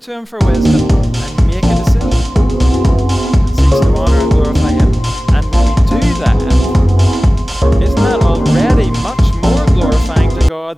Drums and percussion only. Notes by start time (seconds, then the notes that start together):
0.41 kick, closed hi-hat
0.55 closed hi-hat
0.65 open hi-hat
0.79 closed hi-hat
0.90 kick, closed hi-hat
1.03 closed hi-hat
1.14 open hi-hat
1.28 closed hi-hat
1.38 kick, closed hi-hat
1.52 closed hi-hat
1.63 open hi-hat
1.76 closed hi-hat
1.87 kick, closed hi-hat
2.01 closed hi-hat
2.11 open hi-hat
2.25 closed hi-hat
2.36 kick, closed hi-hat
2.50 closed hi-hat
2.60 open hi-hat
2.74 closed hi-hat
2.85 kick, closed hi-hat
2.99 closed hi-hat
3.09 open hi-hat
3.23 open hi-hat
3.33 kick, closed hi-hat
3.47 closed hi-hat
3.58 open hi-hat
3.72 closed hi-hat
3.82 kick, closed hi-hat
3.96 closed hi-hat
4.07 open hi-hat
4.20 closed hi-hat
4.31 kick, closed hi-hat
4.45 closed hi-hat
4.55 open hi-hat
4.69 closed hi-hat
4.80 kick, closed hi-hat
4.93 closed hi-hat
5.04 open hi-hat
5.18 closed hi-hat
5.28 kick, closed hi-hat
5.42 closed hi-hat
5.53 open hi-hat
5.67 closed hi-hat
5.77 kick, closed hi-hat
5.91 closed hi-hat
6.02 open hi-hat
6.15 closed hi-hat
6.26 kick, closed hi-hat
6.40 closed hi-hat
6.50 open hi-hat
6.64 closed hi-hat
6.75 kick, closed hi-hat
6.89 closed hi-hat
6.99 open hi-hat
7.13 open hi-hat
7.24 kick, closed hi-hat
7.37 closed hi-hat
7.48 open hi-hat
7.62 closed hi-hat
7.72 kick, closed hi-hat
7.86 closed hi-hat
7.97 open hi-hat
8.11 closed hi-hat
8.21 kick, closed hi-hat
8.35 closed hi-hat
8.46 open hi-hat
8.59 closed hi-hat
8.70 kick, closed hi-hat
8.84 closed hi-hat
8.94 open hi-hat
9.08 closed hi-hat
9.19 kick, closed hi-hat
9.33 closed hi-hat
9.43 open hi-hat
9.57 closed hi-hat
9.67 kick, closed hi-hat
9.81 closed hi-hat
9.92 open hi-hat
10.06 closed hi-hat
10.16 kick, closed hi-hat
10.30 closed hi-hat
10.41 open hi-hat